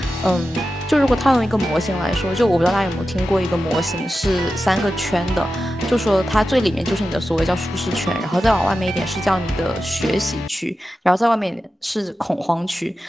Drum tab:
CC |x---------------|----------------|x---------------|----------------|
RD |--x-x-x-x-x-x-x-|x-x-x-x-x-x-x-x-|--x-x-x-x-x-x-x-|x-x-x-x-x-x-x---|
SD |----o-------o---|----o-------o---|----o-------o---|----o-------o-oo|
BD |o-------o-------|o-------o-------|o-------o-------|o-------o-------|

CC |x---------------|
RD |--x-x-x-x-x-x-x-|
SD |---oo-------o---|
BD |o-------o-------|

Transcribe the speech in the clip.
嗯，就如果套用一个模型来说，就我不知道大家有没有听过一个模型是三个圈的，就说它最里面就是你的所谓叫舒适圈，然后再往外面一点是叫你的学习区，然后在外面是恐慌区。